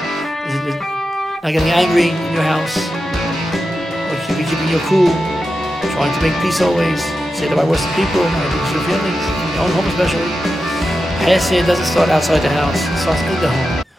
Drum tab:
CC |----------------|x-x-x-x-x-x-x-x-|x-x-x-x-x-x-x-x-|x-x-x-x-x-x-x-x-|
HH |----------------|----------------|----------------|----------------|
SD |----------------|----o-------o---|----o-------o---|----o-------o---|
FT |----------------|----------------|----------------|----------------|
BD |----------------|o---------------|o---------------|----------------|

CC |x-x-x-x-x-x-----|x---------------|----------------|x---------------|
HH |----------------|----o---o---o---|o---o---o---o---|----o---o---o---|
SD |----o-------o-o-|----o-------o---|----o-------o---|----o-------o---|
FT |----------------|----------------|----------------|----------------|
BD |o---------------|o--o--o-o-------|o--o--o-o-------|o--o--o-o-------|

CC |----------------|
HH |o---o---o-------|
SD |----o-------o---|
FT |--------------o-|
BD |o--o--o-o-------|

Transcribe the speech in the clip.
Is not getting angry in your house, or keeping keeping your cool, trying to make peace always, say the right words to people, not hurt people's feelings, even your own home especially. Hesed doesn't start outside the house; it starts in the home,